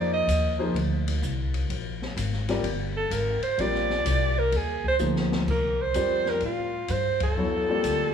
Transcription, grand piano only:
0.00 0.25 F3 medium
0.00 0.25 A#3 medium
0.00 0.25 D#4 medium
0.00 0.25 G#4 medium
0.00 0.25 C5 medium
0.59 0.74 F3 medium
0.59 0.74 A#3 medium
0.59 0.74 D#4 medium
0.59 0.74 G#4 medium
0.59 0.74 C5 medium
2.49 2.63 G3 medium
2.49 2.63 C4 medium
2.49 2.63 F4 medium
2.49 2.64 A#4 medium
2.49 2.63 D5 medium
3.59 4.32 G3 medium
3.59 4.32 C4 medium
3.59 4.32 F4 medium
3.59 4.32 A#4 medium
3.59 4.32 D5 medium
4.99 5.47 F3 medium
4.99 5.47 A#3 medium
4.99 5.48 D#4 medium
4.99 5.48 G#4 medium
4.99 5.48 C5 medium
5.95 6.68 G3 medium
5.95 6.68 C4 medium
5.95 6.68 F4 medium
5.95 6.68 A#4 soft
5.95 6.68 D5 medium
7.37 7.66 F#3 medium
7.37 7.66 B3 medium
7.37 7.66 E4 medium
7.37 7.66 A4 medium
7.37 7.66 C#5 medium
7.69 8.10 G3 medium
7.69 8.10 A#3 medium
7.69 8.10 C4 medium
7.69 8.10 F4 medium
7.69 8.10 D5 medium

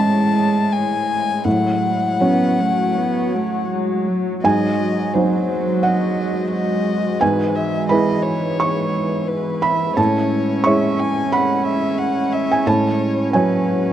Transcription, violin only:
0.00 0.74 A5 medium
0.73 1.46 G#5 medium
1.45 3.70 F#5 medium
4.44 5.15 D#5 medium
5.14 5.84 C5 medium
5.83 6.50 D#5 medium
6.51 7.23 D#5 medium
7.21 7.57 B4 medium
7.55 7.89 E5 medium
7.89 8.24 D#5 medium
8.23 9.29 C#5 medium
9.28 9.64 B4 medium
9.62 9.96 E5 medium
9.97 10.66 C#5 medium
10.64 11.01 E5 medium
10.99 11.34 G#5 medium
11.32 11.66 F#5 medium
11.67 12.00 E5 medium
11.98 12.35 F#5 medium
12.33 12.68 E5 medium
12.66 13.34 C#5 medium
13.34 13.92 B4 medium

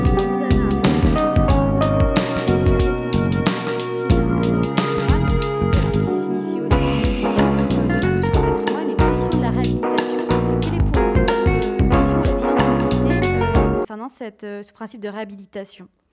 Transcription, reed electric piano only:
0.00 0.18 G3 medium
0.00 0.83 B3 medium
0.00 0.80 C#4 medium
0.00 0.22 B4 loud
0.17 0.81 G3 medium
0.17 1.19 G4 medium
0.82 1.29 G3 medium
0.82 1.29 B3 medium
0.82 1.29 C#4 medium
1.16 1.47 D#4 medium
1.16 1.50 D#5 loud
1.48 1.80 C#4 medium
1.48 1.82 C#5 loud
1.81 6.02 D#4 medium
1.81 6.01 D#5 medium
2.47 4.06 A#3 medium
2.47 4.06 B3 medium
2.47 4.06 F#4 medium
4.09 4.55 G#3 medium
4.09 4.56 C#4 soft
4.09 4.56 F4 medium
6.07 6.52 G3 medium
6.07 6.52 D4 soft
6.07 6.52 F#4 medium
6.71 7.11 G#3 medium
6.71 7.12 B3 medium
6.71 7.12 C#4 medium
6.71 7.12 F4 medium
6.71 7.12 B4 loud
7.23 7.35 G#3 medium
7.23 7.36 B3 medium
7.23 7.36 C#4 medium
7.23 7.37 F4 medium
7.23 7.37 A#4 medium
7.36 7.91 G#3 medium
7.36 7.91 C#4 medium
7.36 7.91 D4 medium
7.36 7.92 F4 medium
7.36 7.92 B4 medium
8.35 8.99 G#3 medium
8.35 8.99 C#4 medium
8.35 8.99 D#4 medium
8.35 8.99 F#4 medium
8.35 8.43 A4 medium
8.43 8.98 A#4 medium
8.99 9.65 B3 medium
8.99 9.65 D#4 medium
8.99 9.65 F#4 medium
8.99 9.01 A#4 medium
8.99 9.08 A#4 medium
9.08 9.69 B4 loud
9.83 10.22 B3 medium
9.83 10.22 D#4 medium
9.83 10.22 F#4 medium
9.83 10.21 A#4 medium
9.83 10.23 B4 medium
10.29 10.62 B3 medium
10.29 10.62 D#4 medium
10.29 10.62 F#4 medium
10.29 10.62 A#4 medium
10.29 10.63 B4 medium
10.94 11.76 G#3 medium
10.94 11.76 C4 medium
10.94 11.76 F4 medium
10.94 11.76 F#4 medium
10.94 11.77 A#4 loud
11.91 12.32 B3 loud
11.91 12.33 C#4 medium
11.91 12.33 F4 loud
11.91 12.33 G#4 medium
11.91 12.34 C#5 loud
12.42 12.55 B3 medium
12.42 12.57 C#4 medium
12.42 12.56 F4 medium
12.42 12.56 G#4 medium
12.42 12.58 A#4 medium
12.56 13.12 B3 medium
12.56 13.12 D4 medium
12.56 13.12 F4 medium
12.56 13.12 G#4 medium
12.56 13.13 C#5 loud
13.54 13.85 A#3 medium
13.54 13.85 D#4 medium
13.54 13.85 F#4 medium
13.54 13.85 G#4 medium
13.54 13.85 C#5 medium

